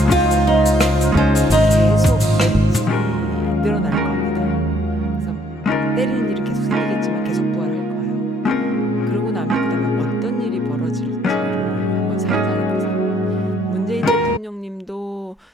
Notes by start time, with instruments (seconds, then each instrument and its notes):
Already playing: fretless electric bass C#2, analog synth pad C#3 D#4 F4 C5, nylon-string guitar G#4
0.08 hollow-body jazz guitar G#3 C#4 D#4, kick, open hi-hat, shaker
0.12 hollow-body jazz guitar F4 C5
0.30 open hi-hat, shaker
0.47 nylon-string guitar D#4
0.65 open hi-hat, shaker
0.80 cross-stick, open hi-hat, shaker
1.01 open hi-hat, shaker
1.12 fretless electric bass C#2, hollow-body jazz guitar G#3 C#4 D#4, kick
1.17 hollow-body jazz guitar F4 C5
1.35 open hi-hat, shaker
1.50 fretless electric bass G#1, nylon-string guitar D#4, open hi-hat, shaker
1.71 open hi-hat, shaker
2.04 kick, mid tom, open hi-hat, shaker
2.20 open hi-hat, shaker
2.40 cross-stick, shaker
2.55 fretless electric bass G#1
2.75 mid tom, open hi-hat, shaker
2.87 analog synth pad D#2 D#3 F#3 G#3 C#4 F5, hollow-body jazz guitar D#3 G#3 C#4 F4
2.91 hollow-body jazz guitar F#4 A#4
3.92 hollow-body jazz guitar D#3 G#3 C#4 F4
3.96 hollow-body jazz guitar F#4 A#4
5.34 analog synth pad C#3 A#3 D#4 F4
5.66 hollow-body jazz guitar G#3 C#4 D#4
5.70 hollow-body jazz guitar F4 A#4
6.71 hollow-body jazz guitar G#3 C#4 D#4
6.75 hollow-body jazz guitar F4 A#4
8.45 analog synth pad A#2 G#4, hollow-body jazz guitar G#3 C4 C#4
8.50 hollow-body jazz guitar F4 A#4
9.50 hollow-body jazz guitar G#3 C4 C#4
9.54 hollow-body jazz guitar F4 A#4
11.24 analog synth pad G#2 G#3 F#4, hollow-body jazz guitar F#3 A#3 C#4
11.29 hollow-body jazz guitar D#4 G#4
12.29 hollow-body jazz guitar F#3 A#3 C#4
12.33 hollow-body jazz guitar D#4 G#4
14.03 analog synth pad D#2 A#2 F#3 C#4 F5, hollow-body jazz guitar D#3 G#3 C#4 F4
14.08 hollow-body jazz guitar F#4 A#4